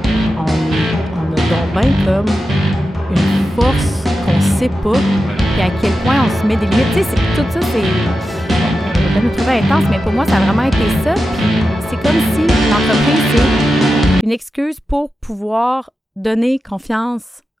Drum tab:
CC |--------|--------|--------|--------|
RD |--------|--------|--------|--------|
SD |--o---o-|--o---o-|--o---o-|--o---o-|
FT |oooooooo|oooooooo|oooooooo|oooooooo|
BD |o-------|o-------|o-------|o-------|

CC |--------|--------|--------|x-------|
RD |--------|--------|--------|-xxxxxxx|
SD |--o---o-|--o---o-|--o---o-|o-o-o-o-|
FT |oooooooo|oooooooo|oooooooo|--------|
BD |o-------|o-------|o-------|o---o--o|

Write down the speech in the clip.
on est, on a donc bien comme une force qu'on sait pas. Puis à quel point on se met des limites. Tu sais, tout ça, c'est... Bon, il y en a qui vont peut-être me trouver intense, mais pour moi, ça a vraiment été ça. Puis c'est comme si l'entreprise, c'est une excuse pour pouvoir donner confiance